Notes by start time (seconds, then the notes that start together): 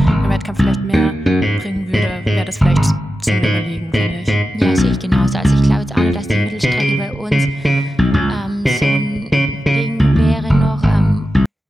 0.07 G#1
0.59 C2
0.75 muted slap bass stroke
0.93 D#2
1.26 F#2
1.41 G#2
1.76 muted slap bass stroke
1.93 G#2
2.09 muted slap bass stroke
2.26 G#2
2.61 F#1
2.76 G#1
3.27 G#2
3.43 G#2
3.77 muted slap bass stroke
3.94 G#2
4.10 muted slap bass stroke
4.28 G#2
4.61 F#2
4.77 B1
5.12 C2
5.44 C#2
5.97 F2
6.12 muted slap bass stroke
6.30 G#2
6.63 B2
6.80 C#3
7.13 muted slap bass stroke
7.31 C#3
7.48 muted slap bass stroke
7.65 C#3
7.99 B1
8.14 C#2
8.65 B2
8.81 C#3
9.16 muted slap bass stroke
9.32 C#3
9.48 muted slap bass stroke
9.66 C#3
10.00 C#2
10.16 D#2
10.50 F#1
10.83 G#1
11.35 C2